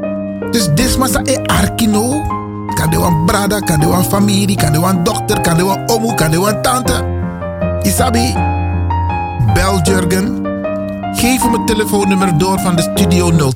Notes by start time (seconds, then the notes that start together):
Already playing: A#3 D#4
0.03 G2 D#5
0.42 G2 A#4
0.60 D5
0.79 G#2 C4 D#4 C5
1.18 G#2
1.36 D#5
1.55 G#2 F5
1.93 G#2 G5
2.12 G#5
2.30 G#2 C6
2.69 G#2 A#5
2.88 G#5
3.06 G#2 A#5
3.44 G#2
3.62 G#5
3.80 A#2 C#4 D#4 G5
4.19 A#2
4.58 A#2 F5
4.95 A#2
5.13 G5
5.32 C3 C4 D#4 G#5
5.70 C3 F5
5.90 G5
6.09 C3 G#5
6.47 C3 D#5
6.66 G5
6.85 F2 C4 F4 C5
7.22 F2
7.41 D5
7.61 F2 D#5
7.98 F2 F5
8.17 G5
8.35 F2 D4 F4 G#5
8.73 F2
8.90 A#5
9.09 F2 G#5
9.48 F2 G5
9.68 F5
9.87 G2 A#3 D4 A#4
10.24 G2
10.45 D5
10.64 G2 D#5
11.03 G2 F5
11.24 G5
11.42 G2 A#3 D#4 A#5
11.81 G2
12.02 G#5
12.20 G2 G5
12.57 G2 F5
12.77 D#5
12.96 F2 C4 F4 G#4
13.35 F2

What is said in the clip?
Dus desmasa e arkino. Kan de wan brada, kan de wan familie, kan de wan dochter, kan de wan omu, kan de wan tante. Isabi, bel Jurgen. Geef hem het telefoonnummer door van de studio